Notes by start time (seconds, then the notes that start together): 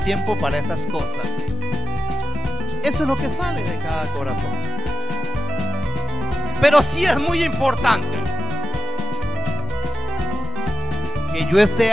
0.01 G1 G2 G4, kick, shekere
0.13 snare, low agogo, shekere
0.27 D4 B4, shekere
0.39 A4, high conga
0.50 D3 B3 B4, kick, snare, low agogo, shekere
0.64 A4, high conga
0.75 D4, low conga, shekere
0.88 B4, high conga
0.98 G2 A4 D5, kick, snare, low agogo, shekere
1.12 B4, shekere
1.23 D4 A4, snare, high conga, low agogo, shekere
1.37 snare, shekere
1.48 G1 D3 B3, kick, shekere
1.62 B4
1.71 B1 A4, snare, high conga, low conga, low agogo, shekere
1.85 G4, shekere
1.96 C2 C3 G4, kick, shekere
2.08 snare, low agogo, shekere
2.19 B4, shekere
2.25 C4
2.33 E4, high conga, shekere
2.44 E3 B3 B4, kick, snare, low agogo, shekere
2.56 A4, high conga, shekere
2.68 shekere
2.72 C4, low conga
2.82 B4, high conga, shekere
2.93 D2 D3 D5, kick, snare, low agogo, shekere
3.06 B4, shekere
3.16 E4 A4, snare, high conga, low agogo, shekere
3.30 snare, shekere
3.41 A1 A3 D4 G4, kick, shekere
3.55 B4, snare, low conga, shekere
3.65 G1 A4, snare, high conga, low conga, low agogo, shekere
3.70 E4
3.79 G4, shekere
3.89 G1 G2 B4 F#5 G5 B5, kick, crash, shekere
4.03 snare, low agogo, shekere
4.15 D4, muted clean electric guitar stroke, shekere
4.28 G4, high conga
4.38 D3 F#4, kick, snare, low agogo, shekere
4.42 B3
4.53 E4, high conga
4.63 D4 F#4, low conga, shekere
4.77 A4, high conga
4.86 G2 A4 B4, kick, snare, low agogo, shekere
5.00 shekere
5.10 B4, snare, high conga, low agogo, shekere
5.14 D4
5.23 snare, shekere
5.34 G1 D3 B3 D5, kick, shekere
5.49 E5
5.58 G2 E5, snare, high conga, low conga, low agogo, shekere
5.73 D5, shekere
5.83 C2 C3 B4 E5 C6, kick, shekere
5.96 snare, low agogo, shekere
6.08 C4 A4, shekere
6.21 G4, high conga
6.31 E3 B3 F#4, kick, snare, low agogo, shekere
6.45 E4, high conga
6.54 F#4, low conga, shekere
6.58 C4
6.68 G4, high conga
6.78 D2 D3 A4 A5 D6, kick, snare, low agogo, shekere
6.93 shekere
7.03 E4 A4, snare, high conga, low agogo, shekere
7.17 snare, shekere
7.28 D2 D5, kick, shekere
7.32 D4
7.41 E5
7.52 A1 E5, snare, high conga, low conga, low agogo, shekere
7.66 D5, shekere
7.77 G1 G2 D3 B3 B4 D5 F#5 B5, kick, shekere
7.81 D4 F#4
7.90 snare, low agogo, shekere
8.02 D4 A4, shekere
8.15 G4, high conga
8.25 D3 B3 F#4, kick, snare, low agogo, shekere
8.39 E4, high conga
8.50 D4 F#4, low conga, shekere
8.63 A4, high conga
8.73 G2 A4 B4, kick, snare, low agogo, shekere
8.87 shekere
8.98 D4 B4, snare, high conga, low agogo, shekere
9.12 snare, shekere
9.21 G1 A2 D5, kick, shekere
9.36 E5
9.45 G1 B2 E5, snare, high conga, low conga, low agogo, shekere
9.58 muted clean electric guitar stroke, shekere
9.69 C2 C3 B4, kick, shekere
9.73 E5 C6
9.82 snare, low agogo, shekere
9.93 A4, shekere
9.98 C4
10.07 G4, shekere
10.17 E3 F#4, kick, snare, low agogo, shekere
10.22 B3
10.31 C4, high conga, shekere
10.43 C4, snare, low conga
10.56 G4, high conga
10.66 D2 D3 A4 A5 D6, kick, snare, low agogo, shekere
10.80 shekere
10.91 E4 A4, snare, high conga, low agogo, shekere
11.04 snare, shekere
11.15 D2 A3 D4 D5, kick, shekere
11.28 E5, snare, low conga, shekere
11.39 D2 E4 E5, snare, high conga, low conga, low agogo, shekere
11.52 D5, shekere
11.63 G1 G2 D3 D4 F#4 B4 D5 B5, muted steel-string acoustic guitar stroke, kick, shekere
11.67 F#5
11.77 snare, low agogo, shekere